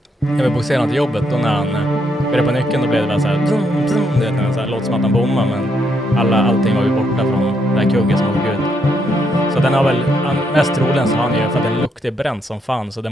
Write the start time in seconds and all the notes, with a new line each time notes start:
0.22 D3 F3 D4 A4 D5
0.48 A3
0.72 D3 A3
0.97 D4
1.22 D3
1.46 A3
1.71 D3
1.95 A3
2.19 D3
2.45 A3
2.69 D3 A3
2.93 D4
3.18 D3
3.42 A3
3.67 D3
3.91 A3
4.15 C3 G3 E4 G4 C5
4.41 G3
4.65 C3 G3
4.90 C4
5.14 C3
5.39 G3
5.63 C3
5.88 G3
6.12 C3
6.37 G3
6.62 C3 G3
6.87 C4
7.11 C3
7.36 G3
7.60 C3
7.85 G3
8.09 D3 F3 D4 F4 A4 D5
8.34 D3 F3 D4
8.58 D3 F3 D4
8.84 D3 F3 D4
9.08 D3 F3 A3 D4
9.33 D3 F3 D4
9.57 D3 F3 D4
9.82 D3 F3 D4
10.07 D3 F3 D4
10.31 D3 F3 D4
10.56 D3 F3 D4
10.81 D3 F3 D4
11.05 D3 F3 A3 D4
11.30 D3 F3 D4
11.54 D3 F3 D4
11.79 D3 F3 D4